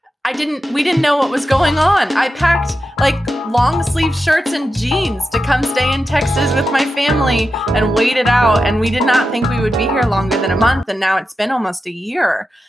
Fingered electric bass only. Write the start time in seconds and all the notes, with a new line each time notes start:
1.52 F#1
2.40 C#2
2.99 A1
3.58 A#1
3.75 F1
3.87 F#1
4.76 A#1
5.34 A#1
5.80 F#1
5.94 E1
6.09 F1
6.22 F#1
7.10 C#2
7.68 A1
8.26 A#1
8.43 F1
8.57 F#1
9.44 A#1
10.03 A#1
10.48 F#1
10.61 E1
10.76 F1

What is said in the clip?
I didn't we didn't know what was going on. I packed like long sleeve shirts and jeans to come stay in Texas with my family and wait it out and we did not think we would be here longer than a month and now it's been almost a year.